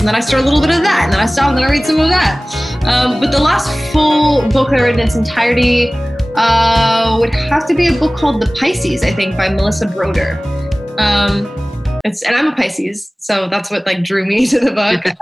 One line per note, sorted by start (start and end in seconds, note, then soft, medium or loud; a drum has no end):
0.00 0.11 A#2 loud
0.00 0.53 C#3 medium
0.00 0.54 F3 medium
0.00 0.54 G#3 medium
0.00 0.58 G#3 medium
0.00 0.54 A#3 medium
0.00 0.56 A#3 medium
0.00 0.56 C#4 medium
0.00 0.56 F4 medium
0.00 1.38 F4 medium
0.00 0.25 F5 medium
0.00 muted clean electric guitar stroke soft
0.00 kick loud
0.00 snare loud
0.00 clap loud
0.00 closed hi-hat medium
0.07 0.15 A#3 medium
0.07 0.16 A#4 medium
0.15 0.22 B3 medium
0.15 0.22 B4 medium
0.15 muted clean electric guitar stroke soft
0.15 closed hi-hat medium
0.22 0.28 C#4 medium
0.22 0.28 C#5 medium
0.27 0.39 A#1 loud
0.27 0.46 F3 loud
0.27 0.48 C#4 loud
0.27 0.46 C#4 loud
0.27 0.35 D#4 medium
0.27 0.43 G#4 medium
0.27 0.46 G#4 loud
0.27 0.43 A#4 medium
0.27 0.35 D#5 medium
0.27 0.43 G#5 medium
0.27 open hi-hat medium
0.35 0.43 F4 medium
0.35 0.43 F5 medium
0.42 0.53 C#2 loud
0.42 0.49 F#4 medium
0.42 0.49 F#5 medium
0.42 muted clean electric guitar stroke soft
0.42 closed hi-hat soft
0.49 0.56 G#4 medium
0.49 0.56 G#5 medium
0.54 0.76 D#2 loud
0.54 1.40 D#3 medium
0.54 0.78 F#3 medium
0.54 1.40 F#3 medium
0.54 0.78 A#3 medium
0.54 1.40 A#3 medium
0.54 0.76 C#4 medium
0.54 0.78 C#4 medium
0.54 1.40 C#4 medium
0.54 0.79 F4 medium
0.54 0.71 F#4 medium
0.54 1.11 A#4 medium
0.54 0.70 A#4 medium
0.54 0.69 F5 medium
0.54 1.11 A#5 loud
0.54 kick loud
0.54 closed hi-hat medium
0.59 0.86 F#5 medium
0.70 muted clean electric guitar stroke medium
0.70 closed hi-hat medium
0.83 1.40 F#3 medium
0.83 1.41 A#3 medium
0.83 0.99 C#4 medium
0.83 1.41 C#4 medium
0.83 1.39 F4 medium
0.83 0.99 F#4 medium
0.83 0.98 A#4 medium
0.83 0.98 F5 medium
0.83 open hi-hat medium
0.87 1.73 F5 medium
0.99 1.09 D#2 loud
0.99 1.11 C#4 medium
0.99 1.11 F#4 medium
0.99 1.12 A#4 soft
0.99 1.13 F#5 medium
0.99 closed hi-hat soft
1.12 1.32 D#2 medium
1.12 muted clean electric guitar stroke soft
1.12 kick loud
1.12 snare loud
1.12 clap loud
1.12 closed hi-hat medium
1.28 muted clean electric guitar stroke soft
1.28 closed hi-hat medium
1.39 1.61 C#2 loud
1.39 5.03 C#3 medium
1.39 2.80 F3 medium
1.39 2.31 G#3 medium
1.39 2.80 G#3 medium
1.39 2.31 B3 medium
1.39 2.80 B3 medium
1.39 1.57 C#4 medium
1.39 2.31 D#4 medium
1.39 3.64 D#4 medium
1.39 2.51 F4 loud
1.39 1.56 F4 medium
1.39 2.32 F4 medium
1.39 1.55 B4 loud
1.39 1.55 D#5 loud
1.39 2.51 F5 loud
1.39 open hi-hat medium
1.56 1.68 C#4 medium
1.56 1.68 F4 medium
1.56 1.69 B4 medium
1.56 1.69 D#5 medium
1.56 closed hi-hat soft
1.68 1.79 F3 medium
1.68 1.79 D#4 medium
1.68 1.79 G#4 medium
1.68 2.00 D#5 medium
1.68 muted clean electric guitar stroke soft
1.68 kick loud
1.68 closed hi-hat medium
1.84 1.92 F3 loud
1.84 1.96 C#4 medium
1.84 1.92 D#4 medium
1.84 1.97 F4 medium
1.84 1.92 G#4 loud
1.84 1.98 B4 medium
1.84 1.99 D#5 medium
1.84 closed hi-hat soft
1.97 2.17 C#2 loud
1.97 2.14 C#4 medium
1.97 2.13 F4 medium
1.97 2.12 B4 medium
1.97 2.13 F5 medium
1.97 2.51 G#5 loud
1.97 open hi-hat medium
2.12 2.20 F3 medium
2.12 2.21 D#4 medium
2.12 2.21 G#4 medium
2.12 muted clean electric guitar stroke medium
2.12 closed hi-hat soft
2.25 2.36 C#3 loud
2.25 muted clean electric guitar stroke soft
2.25 kick loud
2.25 snare loud
2.25 clap medium
2.25 closed hi-hat medium
2.41 muted clean electric guitar stroke medium
2.41 closed hi-hat soft
2.53 2.65 C#2 medium
2.53 2.77 F3 loud
2.53 2.74 C#4 medium
2.53 2.77 D#4 loud
2.53 2.69 F4 medium
2.53 2.77 G#4 loud
2.53 2.68 B4 medium
2.53 2.68 F5 medium
2.53 open hi-hat medium
2.69 2.78 A#1 medium
2.69 muted clean electric guitar stroke soft
2.69 closed hi-hat medium
2.80 3.01 B1 loud
2.80 3.65 B2 medium
2.80 3.65 F#3 medium
2.80 3.03 A#3 medium
2.80 3.64 A#3 medium
2.80 3.03 C#4 medium
2.80 3.02 C#4 medium
2.80 3.04 D#4 medium
2.80 3.37 F#4 medium
2.80 2.97 F#4 medium
2.80 3.04 F#4 medium
2.80 2.97 A#4 medium
2.80 2.96 D#5 medium
2.80 3.12 D#5 loud
2.80 3.37 F#5 medium
2.80 kick loud
2.80 closed hi-hat medium
2.97 muted clean electric guitar stroke soft
2.97 closed hi-hat medium
3.09 3.64 A#3 medium
3.09 3.65 C#4 medium
3.09 3.27 C#4 medium
3.09 3.66 D#4 medium
3.09 3.26 F#4 medium
3.09 3.67 F#4 medium
3.09 3.26 A#4 medium
3.09 3.25 D#5 medium
3.09 3.27 F5 loud
3.09 open hi-hat medium
3.26 3.34 B1 medium
3.26 3.37 C#4 soft
3.26 3.37 F#4 medium
3.26 3.38 A#4 medium
3.26 3.69 D#5 loud
3.26 3.39 F5 medium
3.26 closed hi-hat soft
3.37 3.58 B1 medium
3.37 muted clean electric guitar stroke medium
3.37 kick loud
3.37 snare loud
3.37 clap loud
3.37 closed hi-hat medium
3.53 muted clean electric guitar stroke soft
3.53 closed hi-hat soft
3.65 3.85 A#1 medium
3.65 5.05 F3 medium
3.65 5.05 G#3 medium
3.65 4.57 A#3 medium
3.65 5.05 A#3 medium
3.65 4.57 C#4 medium
3.65 3.82 C#4 loud
3.65 5.05 F4 medium
3.65 4.77 F4 loud
3.65 4.57 F4 medium
3.65 3.82 F4 loud
3.65 4.57 G#4 medium
3.65 3.81 G#4 loud
3.65 3.80 C#5 loud
3.65 4.23 C#5 medium
3.65 4.77 F5 loud
3.65 open hi-hat medium
3.81 3.94 C#4 medium
3.81 3.94 F4 medium
3.81 3.95 G#4 medium
3.81 3.95 C#5 medium
3.81 closed hi-hat soft
3.94 4.04 F3 medium
3.94 4.04 C#4 medium
3.94 4.05 G#4 medium
3.94 kick loud
3.94 closed hi-hat medium
4.10 4.18 F3 medium
4.10 4.18 C#4 medium
4.10 4.21 C#4 medium
4.10 4.22 F4 medium
4.10 4.18 G#4 loud
4.10 4.23 G#4 medium
4.10 4.24 C#5 medium
4.10 closed hi-hat soft
4.22 4.42 A#1 medium
4.22 4.39 C#4 medium
4.22 4.39 F4 medium
4.22 4.38 G#4 medium
4.22 4.82 C#5 loud
4.22 4.38 D#5 medium
4.22 open hi-hat medium
4.38 4.46 F3 medium
4.38 4.46 C#4 medium
4.38 4.46 G#4 medium
4.38 muted clean electric guitar stroke soft
4.38 closed hi-hat soft
4.51 4.62 A#2 loud
4.51 muted clean electric guitar stroke soft
4.51 kick loud
4.51 snare medium
4.66 4.76 A#1 medium
4.66 muted clean electric guitar stroke medium
4.78 5.16 F3 loud
4.78 4.99 C#4 medium
4.78 5.17 C#4 medium
4.78 4.95 F4 medium
4.78 5.17 G#4 loud
4.78 4.94 G#4 medium
4.78 5.38 D#5 loud
4.78 4.94 D#5 loud
4.78 mid tom loud
4.94 5.04 C#2 medium
4.94 muted clean electric guitar stroke medium
4.94 floor tom medium
5.07 5.27 D#2 loud
5.07 10.40 C#3 medium
5.07 7.31 F3 medium
5.07 5.91 F#3 medium
5.07 5.91 A#3 medium
5.07 5.28 C#4 medium
5.07 8.15 D#4 medium
5.07 5.24 F#4 medium
5.07 5.23 A#4 medium
5.07 5.22 F5 medium
5.07 kick loud
5.07 closed hi-hat medium
5.23 muted clean electric guitar stroke soft
5.23 closed hi-hat soft
5.35 5.62 C#5 medium
5.35 muted clean electric guitar stroke soft
5.35 open hi-hat medium
5.51 5.60 D#2 medium
5.51 5.62 C#4 soft
5.51 5.63 F#4 soft
5.51 5.64 A#4 medium
5.51 5.64 F5 medium
5.51 closed hi-hat soft
5.62 5.83 D#2 medium
5.62 6.22 C#5 medium
5.62 kick loud
5.62 snare loud
5.62 clap medium
5.62 closed hi-hat medium
5.79 5.92 C#4 medium
5.79 5.93 F#4 soft
5.79 5.93 A#4 medium
5.79 5.93 F5 medium
5.79 closed hi-hat soft
5.91 6.12 C#2 loud
5.91 7.31 G#3 medium
5.91 8.16 B3 medium
5.91 6.13 B3 medium
5.91 6.08 F4 medium
5.91 6.07 G#4 medium
5.91 6.07 D#5 medium
5.91 open hi-hat medium
6.06 muted clean electric guitar stroke soft
6.06 closed hi-hat medium
6.19 7.01 B4 medium
6.19 muted clean electric guitar stroke soft
6.19 kick loud
6.19 closed hi-hat medium
6.35 muted clean electric guitar stroke soft
6.35 closed hi-hat medium
6.47 6.68 C#2 medium
6.47 open hi-hat medium
6.64 muted clean electric guitar stroke soft
6.64 closed hi-hat soft
6.75 6.88 C#3 loud
6.75 muted clean electric guitar stroke soft
6.75 kick loud
6.75 snare loud
6.75 clap loud
6.75 closed hi-hat medium
6.92 7.03 B3 soft
6.92 7.04 F4 medium
6.92 7.04 G#4 medium
6.92 7.05 D#5 medium
6.92 closed hi-hat soft
7.04 7.16 C#2 medium
7.04 7.25 B3 medium
7.04 7.20 F4 medium
7.04 7.20 G#4 medium
7.04 7.18 D#5 medium
7.04 open hi-hat medium
7.20 7.29 A#1 medium
7.20 muted clean electric guitar stroke soft
7.20 closed hi-hat soft
7.32 7.53 B1 loud
7.32 8.17 F#3 medium
7.32 10.41 A#3 medium
7.32 7.54 C#4 medium
7.32 7.48 F#4 medium
7.32 7.48 A#4 medium
7.32 7.47 D#5 medium
7.32 7.63 D#5 loud
7.32 kick loud
7.32 closed hi-hat medium
7.48 muted clean electric guitar stroke soft
7.48 closed hi-hat soft
7.61 7.91 C#5 medium
7.61 muted clean electric guitar stroke soft
7.61 open hi-hat medium
7.76 7.86 B1 medium
7.76 7.87 C#4 medium
7.76 7.88 F#4 medium
7.76 7.88 A#4 medium
7.76 7.89 D#5 medium
7.76 closed hi-hat soft
7.89 8.18 B1 medium
7.89 8.03 B4 medium
7.89 muted clean electric guitar stroke soft
7.89 kick loud
7.89 snare loud
7.89 clap medium
7.89 closed hi-hat medium
8.05 8.17 C#4 medium
8.05 8.17 F#4 medium
8.05 8.18 A#4 medium
8.05 8.19 D#5 medium
8.05 closed hi-hat medium
8.17 8.38 A#1 medium
8.17 9.58 F3 medium
8.17 9.57 G#3 medium
8.17 8.38 F4 medium
8.17 9.57 F4 medium
8.17 8.33 G#4 medium
8.17 8.77 A#4 medium
8.17 8.32 C#5 loud
8.17 8.31 F5 loud
8.17 open hi-hat medium
8.33 muted clean electric guitar stroke soft
8.33 closed hi-hat soft
8.45 muted clean electric guitar stroke soft
8.45 kick loud
8.45 closed hi-hat medium
8.61 muted clean electric guitar stroke soft
8.61 closed hi-hat soft
8.74 8.94 A#1 medium
8.74 9.34 C#5 medium
8.74 open hi-hat medium
8.89 muted clean electric guitar stroke soft
8.89 closed hi-hat soft
9.01 9.14 A#2 loud
9.01 muted clean electric guitar stroke soft
9.01 kick loud
9.01 snare loud
9.01 clap medium
9.01 closed hi-hat medium
9.17 9.29 F4 soft
9.17 9.29 G#4 medium
9.17 9.30 C#5 medium
9.17 9.30 F5 medium
9.17 closed hi-hat soft
9.30 9.42 A#1 loud
9.30 9.51 F4 medium
9.30 9.46 G#4 medium
9.30 9.45 C#5 medium
9.30 9.90 D#5 medium
9.30 9.45 F5 medium
9.30 open hi-hat medium
9.46 9.56 C#2 medium
9.46 muted clean electric guitar stroke medium
9.46 closed hi-hat soft
9.58 9.79 D#2 loud
9.58 11.83 F3 medium
9.58 10.43 F#3 medium
9.58 9.79 C#4 medium
9.58 10.42 D#4 medium
9.58 9.75 F#4 medium
9.58 9.74 A#4 medium
9.58 9.73 F5 medium
9.58 kick medium
9.58 closed hi-hat medium
9.75 muted clean electric guitar stroke soft
9.75 closed hi-hat soft
9.86 10.16 C#5 medium
9.86 muted clean electric guitar stroke soft
9.86 open hi-hat medium
10.02 10.12 D#2 medium
10.02 10.14 C#4 medium
10.02 10.14 F#4 medium
10.02 10.15 A#4 medium
10.02 10.15 F5 medium
10.02 closed hi-hat soft
10.14 10.35 D#2 medium
10.14 10.75 C#5 loud
10.14 muted clean electric guitar stroke soft
10.14 kick loud
10.14 snare loud
10.14 clap medium
10.14 closed hi-hat medium
10.30 10.43 C#4 medium
10.30 10.44 F#4 medium
10.30 10.45 A#4 medium
10.30 10.45 F5 medium
10.30 closed hi-hat soft
10.43 10.64 C#2 loud
10.43 11.84 C#3 medium
10.43 11.84 G#3 medium
10.43 12.01 B3 medium
10.43 10.65 C#4 medium
10.43 12.01 D#4 medium
10.43 10.60 F4 medium
10.43 10.60 B4 medium
10.43 10.59 D#5 medium
10.43 open hi-hat medium
10.59 muted clean electric guitar stroke soft
10.59 closed hi-hat soft
10.71 11.54 B4 medium
10.71 muted clean electric guitar stroke soft
10.71 kick loud
10.71 closed hi-hat medium
10.88 muted clean electric guitar stroke soft
10.88 closed hi-hat soft
11.00 11.20 C#2 medium
11.00 11.21 C#4 medium
11.00 11.17 F4 medium
11.00 11.16 B4 medium
11.00 11.16 D#5 medium
11.00 open hi-hat medium
11.17 muted clean electric guitar stroke soft
11.17 closed hi-hat soft
11.28 11.40 C#3 loud
11.28 muted clean electric guitar stroke soft
11.28 kick loud
11.28 snare loud
11.28 clap medium
11.28 closed hi-hat medium
11.45 11.56 C#4 medium
11.45 11.57 F4 medium
11.45 11.57 B4 medium
11.45 11.58 D#5 medium
11.45 closed hi-hat soft
11.56 11.68 C#2 medium
11.56 11.78 C#4 medium
11.56 11.73 F4 medium
11.56 11.73 B4 medium
11.56 11.72 D#5 medium
11.56 open hi-hat medium
11.73 11.82 A#1 medium
11.73 muted clean electric guitar stroke soft
11.73 closed hi-hat soft
11.85 12.01 B1 loud
11.85 12.01 C#3 medium
11.85 12.01 F#3 medium
11.85 12.01 A#3 medium
11.85 12.01 C#4 medium
11.85 12.01 F#4 medium
11.85 12.01 A#4 medium
11.85 12.01 D#5 loud
11.85 kick loud
11.85 closed hi-hat medium